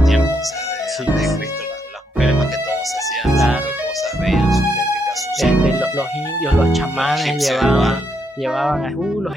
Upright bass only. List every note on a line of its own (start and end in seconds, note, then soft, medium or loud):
0.00 0.21 C#2 medium
1.07 1.30 G#1 medium
2.17 2.39 C#2 medium
3.24 3.47 C#2 loud
4.13 4.19 G#1 medium
4.20 4.26 A1 medium
4.27 4.33 A#1 medium
4.33 4.56 B1 medium
5.43 5.65 F#1 medium
6.51 6.74 E2 medium
7.62 7.85 B1 medium
8.72 9.33 E2 soft